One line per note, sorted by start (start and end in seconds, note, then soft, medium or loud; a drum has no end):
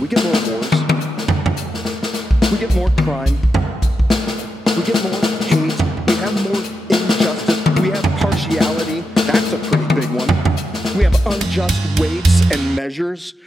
0.16 snare loud
0.33 snare loud
0.44 hi-hat pedal medium
0.62 snare medium
0.72 high tom loud
0.89 high tom loud
1.01 hi-hat pedal medium
1.18 snare soft
1.28 floor tom loud
1.46 floor tom loud
1.57 hi-hat pedal medium
1.74 snare soft
1.85 snare soft
2.03 snare medium
2.14 snare soft
2.14 hi-hat pedal medium
2.31 kick medium
2.42 snare loud
2.70 kick medium
2.70 hi-hat pedal medium
2.87 kick medium
2.98 high tom medium
3.26 kick medium
3.26 hi-hat pedal medium
3.43 kick medium
3.54 floor tom loud
3.82 kick medium
3.82 hi-hat pedal medium
3.99 kick medium
4.10 snare loud
4.27 snare medium
4.38 hi-hat pedal medium
4.66 snare loud
4.84 snare soft
4.94 snare medium
4.94 hi-hat pedal medium
5.12 snare soft
5.23 snare loud
5.40 snare medium
5.51 hi-hat pedal medium
5.51 high tom loud
5.68 snare soft
5.79 floor tom loud
5.97 floor tom soft
6.08 snare medium
6.08 hi-hat pedal medium
6.25 snare soft
6.36 snare medium
6.53 snare medium
6.64 hi-hat pedal medium
6.92 snare loud
7.09 snare loud
7.20 snare loud
7.20 hi-hat pedal medium
7.37 snare soft
7.48 snare loud
7.66 high tom loud
7.76 hi-hat pedal medium
7.76 high tom loud
7.94 snare soft
8.04 floor tom loud
8.21 floor tom loud
8.32 floor tom medium
8.32 hi-hat pedal medium
8.50 snare soft
8.61 snare loud
8.78 snare medium
8.88 hi-hat pedal medium
9.16 snare loud
9.34 snare loud
9.45 hi-hat pedal medium
9.62 snare soft
9.73 high tom loud
9.90 high tom loud
10.01 hi-hat pedal medium
10.18 snare soft
10.29 floor tom loud
10.45 floor tom loud
10.57 hi-hat pedal medium
10.74 snare soft
10.85 snare medium
11.01 kick medium
11.12 kick medium
11.12 hi-hat pedal medium
11.30 snare soft
11.41 11.68 F2 loud
11.41 kick soft
11.41 ride medium
11.69 11.96 G2 loud
11.69 kick soft
11.69 hi-hat pedal medium
11.69 ride medium
11.97 12.24 E2 medium
11.97 kick soft
11.97 ride medium
12.25 12.52 F2 loud
12.25 kick soft
12.25 hi-hat pedal medium
12.25 ride medium
12.42 ride medium
12.53 12.79 E2 medium
12.53 kick soft
12.53 ride medium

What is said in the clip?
We get more wars, we get more crime. We get more hate. We have more injustice. We have partiality. That's a pretty big one. We have unjust weights and measures.